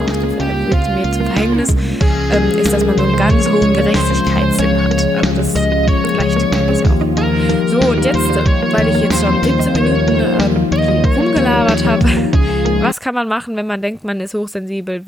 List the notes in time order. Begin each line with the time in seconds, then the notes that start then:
Already playing: G#3 A#3 C#4 F4 G#4 A#4
0.07 C#2, muted clean electric guitar stroke, snare, closed hi-hat
0.23 A#3
0.40 C#2 C#4 G4, closed hi-hat
0.72 C#2 C4 F4, kick, closed hi-hat
1.04 C#2, muted clean electric guitar stroke, closed hi-hat
1.20 A#3
1.36 C#2, muted clean electric guitar stroke, snare, closed hi-hat
1.52 A#3
1.68 C2 G#3, kick, closed hi-hat
2.01 C#2 C#3 F3 G#3 C#4 F4 G#4, kick, closed hi-hat, crash
2.17 muted clean electric guitar stroke
2.33 F3 G#3 A#3 C#4 G#4, closed hi-hat
2.65 C#2 F3 G#3 C#4 A#4, snare, closed hi-hat
2.81 G#3
2.97 C#2 C5, muted clean electric guitar stroke, closed hi-hat
3.14 G#3
3.29 F3 G#3 C#4 G#4 C#5, kick, closed hi-hat
3.46 A#3
3.62 C#2 F3 G#3 C#4 G#4, muted clean electric guitar stroke, closed hi-hat
3.78 A#3
3.94 C#2 C5, snare, closed hi-hat
4.10 F3 G#3 C4 C#4 F4
4.27 C#2, muted clean electric guitar stroke, open hi-hat
4.42 C#4
4.59 C#2 F3 G#3 C#4 G#4 C#5, closed hi-hat
4.75 muted clean electric guitar stroke
4.91 F3 G#3 A#3 C#4 G#4, closed hi-hat
5.23 C#2 F3 G#3 C#4 G4, snare, closed hi-hat, tambourine
5.31 G#4
5.39 G#3
5.55 C#2 D#5, muted clean electric guitar stroke, closed hi-hat
5.72 G#3
5.87 F3 G#3 C#4 G#4 C#5, kick, closed hi-hat
6.04 A#3
6.19 C#2 F3 G#3 C#4 G#4, muted clean electric guitar stroke, closed hi-hat
6.36 A#3
6.52 C#2, snare, closed hi-hat, tambourine
6.68 F3 G#3 C4 C#4 G#4
6.84 D#2 D#3 F3 G3 A#3 D#4 F4, muted clean electric guitar stroke, kick, open hi-hat
6.92 G4
7.01 D#4
7.17 D#4 A#4, closed hi-hat
7.33 muted clean electric guitar stroke
7.49 F3 A#3 D#4 G4, closed hi-hat
7.81 D#2 F3 A#3 D#4 G4, snare, closed hi-hat, tambourine
7.98 G3
8.14 D#2 C5, muted clean electric guitar stroke, closed hi-hat
8.30 G3
8.46 F3 A#3 D#4 G4 C#5, kick, closed hi-hat
8.62 A#3
8.78 D#2 F3 A#3 D#4 G4, muted clean electric guitar stroke, closed hi-hat
8.95 A#3
9.10 D#2 C5, snare, closed hi-hat, tambourine
9.26 F3 A#3 C4 D#4 G4
9.43 D#2, muted clean electric guitar stroke, open hi-hat
9.59 D#4
9.75 D#2 F3 A#3 D#4 A#4 C#5, closed hi-hat
9.92 muted clean electric guitar stroke
10.07 F3 A#3 D#4 F4, closed hi-hat
10.18 C5
10.39 D#2 F3 A#3 D#4 G4, snare, closed hi-hat, tambourine
10.56 G3
10.72 D#2 D#5, muted clean electric guitar stroke, closed hi-hat
10.88 G3
11.03 F3 A#3 D#4 A#4 C#5, kick, closed hi-hat
11.20 A#3
11.35 D#2 F3 A#3 D#4 G4, muted clean electric guitar stroke, closed hi-hat
11.53 G3
11.68 D#2, snare, closed hi-hat, tambourine
11.84 F3 G3 A#3 D#4 G4
12.01 D#2, muted clean electric guitar stroke, kick, closed hi-hat
12.17 A#3
12.32 C#2 C#3 F3 G#3 C#4 G#4, kick, closed hi-hat
12.49 muted clean electric guitar stroke
12.65 F3 G#3 A#3 C#4 D#4, closed hi-hat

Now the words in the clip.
auch zum, mir zum Verhängnis, ähm, ist, dass man so einen ganz hohen Gerechtigkeitssinn hat. Also das Vielleicht kennt das ja auch jemand. So, und jetzt, weil ich jetzt schon 17 Minuten ähm, hier rumgelabert habe, was kann man machen, wenn man denkt, man ist hochsensibel?